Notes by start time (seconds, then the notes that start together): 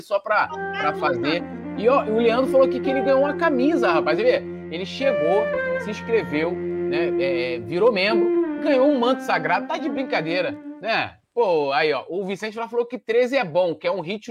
0.30 F2
0.53 G4
0.92 F4
1.24 D4
1.39 C4
1.53 A#3
1.64 D4
1.75 C4
1.88 D4
2.45 F4
2.84 G4
3.28 G4
3.33 F4
4.19 F2
5.02 D5
5.53 C5
5.75 C5
5.82 A#4
6.45 F4
8.09 F4
8.34 D4
9.06 C4
9.78 D4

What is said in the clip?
só para fazer. E ó, o Leandro falou aqui que ele ganhou uma camisa, rapaz. Vê? Ele chegou, se inscreveu, né? É, virou membro, ganhou um manto sagrado. Tá de brincadeira, né? Pô, aí, ó, o Vicente Flá falou que 13 é bom, que é um hit